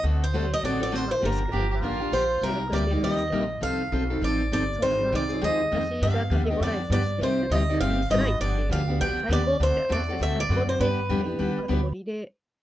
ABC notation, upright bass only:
X:1
M:4/4
L:1/8
Q:"Swing" 1/4=201
K:Gm
V:1 name="Upright bass" clef=bass
D,,4 A,,,4 | G,,,2 G,,,2 A,,,2 B,,,2 | [K:Cm] C,,2 D,,2 E,,2 B,,,2 | C,,2 =B,,,2 =A,,,2 G,,,2 |
A,,,2 C,,2 E,,2 F,,2 | G,,2 E,,2 F,,2 G,,2 | C,,2 D,,2 G,,,2 A,,,2 | G,,,2 D,,2 =B,,, z E,,2 |
D,, z =E,,2 D,,2 ^F,,2 | G,,2 F,,2 E,, z D,,2 |]